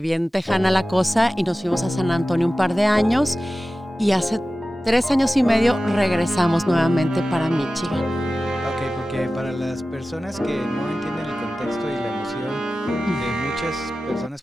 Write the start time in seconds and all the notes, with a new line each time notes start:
0.47 G#1 G#2 D#4 G#4 C5 G#5
1.70 C2 C3 E4 A#4 C5 G#5
2.95 F1 F2 F4 G#4 C5 G5
3.05 G#5
4.18 F4 G#4 C5 F5
4.62 A#5
5.03 D#5 C6
5.24 C5 G#5
5.43 G#1 G#2 G#3 C4 D#4 G#4 D#5
6.27 G#3 G#4
6.66 C2 C3 G3 C4 E4 G#4
6.71 A#3 E4 G4
6.77 A#4
7.10 G3
7.50 G#3 G#4
7.90 F1 F2 G#3 C4 F4 B4
7.95 F4 G#4 C5
8.00 C5
9.14 G#3 C4 F4 C5
10.34 G3 G#3
10.39 A#1 A#2 G#3 D4 F4 G#4 A#4
11.24 G#3 G#4
11.58 G#3 A#3
11.63 G3 D4 F4 G4 A#4
12.39 G3
12.47 G#3 G#4
12.85 D#2 D#3 F#3 A#3 D#4 G4 A#4
12.92 G3
14.10 G3 A#3 D#4 A#4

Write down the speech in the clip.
bien tejana la cosa. Y nos fuimos a San Antonio un par de años. Y hace tres años y medio regresamos nuevamente para Michigan. Ok, porque para las personas que no entienden el contexto y la emoción de muchas personas,